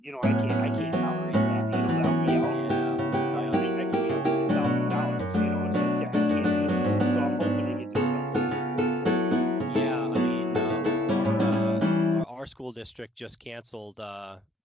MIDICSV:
0, 0, Header, 1, 2, 480
1, 0, Start_track
1, 0, Key_signature, 3, "major"
1, 0, Tempo, 551471
1, 198, Time_signature, 4, 2, 24, 8
1, 10652, End_track
2, 0, Start_track
2, 0, Title_t, "Nylon-string guitar"
2, 0, Program_c, 0, 24
2, 197, Note_on_c, 0, 54, 53
2, 200, Note_on_c, 0, 45, 66
2, 203, Note_on_c, 0, 59, 55
2, 208, Note_on_c, 0, 61, 62
2, 338, Note_off_c, 0, 54, 0
2, 342, Note_off_c, 0, 59, 0
2, 344, Note_off_c, 0, 61, 0
2, 426, Note_on_c, 0, 54, 52
2, 430, Note_on_c, 0, 59, 56
2, 432, Note_on_c, 0, 61, 57
2, 655, Note_off_c, 0, 45, 0
2, 658, Note_off_c, 0, 54, 0
2, 658, Note_off_c, 0, 59, 0
2, 660, Note_off_c, 0, 61, 0
2, 676, Note_on_c, 0, 52, 66
2, 806, Note_on_c, 0, 54, 54
2, 809, Note_on_c, 0, 59, 54
2, 811, Note_on_c, 0, 61, 53
2, 1124, Note_off_c, 0, 59, 0
2, 1125, Note_off_c, 0, 54, 0
2, 1127, Note_off_c, 0, 61, 0
2, 1133, Note_off_c, 0, 52, 0
2, 1161, Note_on_c, 0, 45, 68
2, 1167, Note_on_c, 0, 54, 50
2, 1168, Note_on_c, 0, 59, 46
2, 1172, Note_on_c, 0, 61, 65
2, 1386, Note_off_c, 0, 54, 0
2, 1389, Note_off_c, 0, 59, 0
2, 1391, Note_off_c, 0, 61, 0
2, 1501, Note_on_c, 0, 54, 48
2, 1505, Note_on_c, 0, 59, 49
2, 1509, Note_on_c, 0, 61, 53
2, 1616, Note_off_c, 0, 45, 0
2, 1643, Note_on_c, 0, 52, 65
2, 1711, Note_off_c, 0, 54, 0
2, 1714, Note_off_c, 0, 59, 0
2, 1714, Note_off_c, 0, 61, 0
2, 1770, Note_on_c, 0, 54, 54
2, 1776, Note_on_c, 0, 59, 52
2, 1776, Note_on_c, 0, 61, 60
2, 1966, Note_off_c, 0, 54, 0
2, 1966, Note_off_c, 0, 59, 0
2, 1968, Note_off_c, 0, 61, 0
2, 1976, Note_on_c, 0, 59, 61
2, 1980, Note_on_c, 0, 64, 57
2, 1986, Note_on_c, 0, 67, 65
2, 2097, Note_off_c, 0, 52, 0
2, 2116, Note_on_c, 0, 49, 66
2, 2309, Note_off_c, 0, 59, 0
2, 2310, Note_off_c, 0, 64, 0
2, 2314, Note_off_c, 0, 67, 0
2, 2344, Note_on_c, 0, 59, 54
2, 2350, Note_on_c, 0, 64, 52
2, 2351, Note_on_c, 0, 67, 62
2, 2573, Note_off_c, 0, 49, 0
2, 2598, Note_on_c, 0, 49, 58
2, 2673, Note_off_c, 0, 59, 0
2, 2675, Note_off_c, 0, 64, 0
2, 2676, Note_off_c, 0, 67, 0
2, 2718, Note_on_c, 0, 59, 57
2, 2727, Note_on_c, 0, 64, 48
2, 2733, Note_on_c, 0, 67, 55
2, 3040, Note_off_c, 0, 59, 0
2, 3045, Note_off_c, 0, 64, 0
2, 3046, Note_off_c, 0, 67, 0
2, 3054, Note_off_c, 0, 49, 0
2, 3069, Note_on_c, 0, 54, 61
2, 3071, Note_on_c, 0, 58, 47
2, 3077, Note_on_c, 0, 64, 53
2, 3080, Note_on_c, 0, 67, 55
2, 3395, Note_off_c, 0, 58, 0
2, 3400, Note_off_c, 0, 64, 0
2, 3400, Note_off_c, 0, 67, 0
2, 3416, Note_on_c, 0, 58, 61
2, 3422, Note_on_c, 0, 64, 55
2, 3426, Note_on_c, 0, 67, 63
2, 3530, Note_off_c, 0, 54, 0
2, 3563, Note_on_c, 0, 49, 66
2, 3629, Note_off_c, 0, 58, 0
2, 3632, Note_off_c, 0, 64, 0
2, 3633, Note_off_c, 0, 67, 0
2, 3696, Note_on_c, 0, 58, 55
2, 3699, Note_on_c, 0, 64, 60
2, 3703, Note_on_c, 0, 67, 61
2, 3889, Note_off_c, 0, 58, 0
2, 3891, Note_off_c, 0, 64, 0
2, 3891, Note_off_c, 0, 67, 0
2, 3908, Note_on_c, 0, 54, 58
2, 3914, Note_on_c, 0, 57, 62
2, 3914, Note_on_c, 0, 62, 56
2, 4016, Note_off_c, 0, 49, 0
2, 4042, Note_on_c, 0, 47, 68
2, 4235, Note_off_c, 0, 54, 0
2, 4236, Note_off_c, 0, 57, 0
2, 4238, Note_off_c, 0, 62, 0
2, 4265, Note_on_c, 0, 54, 52
2, 4270, Note_on_c, 0, 57, 47
2, 4273, Note_on_c, 0, 62, 62
2, 4495, Note_off_c, 0, 47, 0
2, 4497, Note_off_c, 0, 54, 0
2, 4498, Note_off_c, 0, 57, 0
2, 4501, Note_off_c, 0, 62, 0
2, 4520, Note_on_c, 0, 42, 63
2, 4647, Note_on_c, 0, 54, 50
2, 4653, Note_on_c, 0, 57, 55
2, 4656, Note_on_c, 0, 62, 59
2, 4965, Note_off_c, 0, 54, 0
2, 4965, Note_off_c, 0, 57, 0
2, 4968, Note_off_c, 0, 62, 0
2, 4975, Note_off_c, 0, 42, 0
2, 4995, Note_on_c, 0, 47, 65
2, 5000, Note_on_c, 0, 54, 50
2, 5001, Note_on_c, 0, 57, 52
2, 5005, Note_on_c, 0, 62, 59
2, 5222, Note_off_c, 0, 54, 0
2, 5224, Note_off_c, 0, 57, 0
2, 5225, Note_off_c, 0, 62, 0
2, 5337, Note_on_c, 0, 54, 53
2, 5342, Note_on_c, 0, 57, 54
2, 5348, Note_on_c, 0, 62, 58
2, 5453, Note_off_c, 0, 47, 0
2, 5482, Note_on_c, 0, 42, 70
2, 5549, Note_off_c, 0, 54, 0
2, 5552, Note_off_c, 0, 57, 0
2, 5553, Note_off_c, 0, 62, 0
2, 5604, Note_on_c, 0, 54, 59
2, 5612, Note_on_c, 0, 57, 49
2, 5614, Note_on_c, 0, 62, 60
2, 5802, Note_off_c, 0, 54, 0
2, 5806, Note_off_c, 0, 62, 0
2, 5807, Note_off_c, 0, 57, 0
2, 5818, Note_on_c, 0, 54, 55
2, 5822, Note_on_c, 0, 59, 59
2, 5825, Note_on_c, 0, 62, 61
2, 5935, Note_off_c, 0, 42, 0
2, 5957, Note_on_c, 0, 44, 64
2, 6081, Note_off_c, 0, 54, 0
2, 6089, Note_off_c, 0, 59, 0
2, 6089, Note_off_c, 0, 62, 0
2, 6091, Note_on_c, 0, 54, 62
2, 6098, Note_on_c, 0, 59, 67
2, 6101, Note_on_c, 0, 62, 65
2, 6406, Note_off_c, 0, 54, 0
2, 6410, Note_off_c, 0, 59, 0
2, 6410, Note_off_c, 0, 62, 0
2, 6413, Note_off_c, 0, 44, 0
2, 6441, Note_on_c, 0, 44, 60
2, 6445, Note_on_c, 0, 54, 49
2, 6445, Note_on_c, 0, 59, 48
2, 6449, Note_on_c, 0, 62, 51
2, 6749, Note_off_c, 0, 54, 0
2, 6751, Note_off_c, 0, 59, 0
2, 6751, Note_off_c, 0, 62, 0
2, 6896, Note_off_c, 0, 44, 0
2, 6920, Note_on_c, 0, 49, 66
2, 6920, Note_on_c, 0, 59, 54
2, 6921, Note_on_c, 0, 65, 53
2, 6927, Note_on_c, 0, 69, 57
2, 7239, Note_off_c, 0, 59, 0
2, 7242, Note_off_c, 0, 65, 0
2, 7242, Note_off_c, 0, 69, 0
2, 7263, Note_on_c, 0, 59, 54
2, 7268, Note_on_c, 0, 65, 49
2, 7271, Note_on_c, 0, 69, 56
2, 7375, Note_off_c, 0, 49, 0
2, 7410, Note_on_c, 0, 49, 68
2, 7592, Note_off_c, 0, 59, 0
2, 7594, Note_off_c, 0, 65, 0
2, 7596, Note_off_c, 0, 69, 0
2, 7638, Note_on_c, 0, 59, 51
2, 7643, Note_on_c, 0, 65, 48
2, 7645, Note_on_c, 0, 69, 56
2, 7859, Note_off_c, 0, 59, 0
2, 7860, Note_off_c, 0, 49, 0
2, 7861, Note_off_c, 0, 65, 0
2, 7861, Note_off_c, 0, 69, 0
2, 7880, Note_on_c, 0, 54, 69
2, 7884, Note_on_c, 0, 59, 57
2, 7885, Note_on_c, 0, 64, 57
2, 7890, Note_on_c, 0, 69, 60
2, 8081, Note_off_c, 0, 59, 0
2, 8083, Note_off_c, 0, 64, 0
2, 8085, Note_off_c, 0, 69, 0
2, 8105, Note_on_c, 0, 59, 53
2, 8110, Note_on_c, 0, 64, 54
2, 8112, Note_on_c, 0, 69, 59
2, 8336, Note_off_c, 0, 54, 0
2, 8337, Note_off_c, 0, 59, 0
2, 8338, Note_off_c, 0, 64, 0
2, 8340, Note_off_c, 0, 69, 0
2, 8357, Note_on_c, 0, 49, 59
2, 8483, Note_on_c, 0, 59, 51
2, 8487, Note_on_c, 0, 64, 54
2, 8492, Note_on_c, 0, 69, 60
2, 8802, Note_off_c, 0, 59, 0
2, 8804, Note_off_c, 0, 64, 0
2, 8807, Note_off_c, 0, 69, 0
2, 8814, Note_off_c, 0, 49, 0
2, 8833, Note_on_c, 0, 54, 61
2, 8838, Note_on_c, 0, 59, 54
2, 8841, Note_on_c, 0, 64, 52
2, 8842, Note_on_c, 0, 69, 56
2, 9159, Note_off_c, 0, 59, 0
2, 9161, Note_off_c, 0, 64, 0
2, 9161, Note_off_c, 0, 69, 0
2, 9181, Note_on_c, 0, 59, 64
2, 9186, Note_on_c, 0, 64, 51
2, 9188, Note_on_c, 0, 69, 64
2, 9293, Note_off_c, 0, 54, 0
2, 9313, Note_on_c, 0, 49, 66
2, 9392, Note_off_c, 0, 59, 0
2, 9393, Note_off_c, 0, 64, 0
2, 9395, Note_off_c, 0, 69, 0
2, 9438, Note_on_c, 0, 59, 59
2, 9444, Note_on_c, 0, 64, 57
2, 9449, Note_on_c, 0, 69, 56
2, 9640, Note_off_c, 0, 59, 0
2, 9643, Note_off_c, 0, 64, 0
2, 9645, Note_off_c, 0, 69, 0
2, 9649, Note_on_c, 0, 55, 54
2, 9654, Note_on_c, 0, 61, 63
2, 9656, Note_on_c, 0, 64, 74
2, 9772, Note_off_c, 0, 49, 0
2, 9790, Note_on_c, 0, 45, 68
2, 9908, Note_off_c, 0, 55, 0
2, 9911, Note_off_c, 0, 61, 0
2, 9912, Note_off_c, 0, 64, 0
2, 9918, Note_on_c, 0, 55, 59
2, 9923, Note_on_c, 0, 61, 60
2, 9923, Note_on_c, 0, 64, 63
2, 10000, Note_off_c, 0, 55, 0
2, 10002, Note_off_c, 0, 61, 0
2, 10003, Note_off_c, 0, 64, 0
2, 10027, Note_on_c, 0, 55, 47
2, 10029, Note_on_c, 0, 61, 53
2, 10034, Note_on_c, 0, 64, 53
2, 10235, Note_off_c, 0, 55, 0
2, 10237, Note_off_c, 0, 61, 0
2, 10237, Note_off_c, 0, 64, 0
2, 10251, Note_off_c, 0, 45, 0
2, 10279, Note_on_c, 0, 52, 57
2, 10283, Note_on_c, 0, 55, 44
2, 10286, Note_on_c, 0, 61, 48
2, 10290, Note_on_c, 0, 64, 54
2, 10590, Note_off_c, 0, 55, 0
2, 10592, Note_off_c, 0, 61, 0
2, 10594, Note_off_c, 0, 64, 0
2, 10652, Note_off_c, 0, 52, 0
2, 10652, End_track
0, 0, End_of_file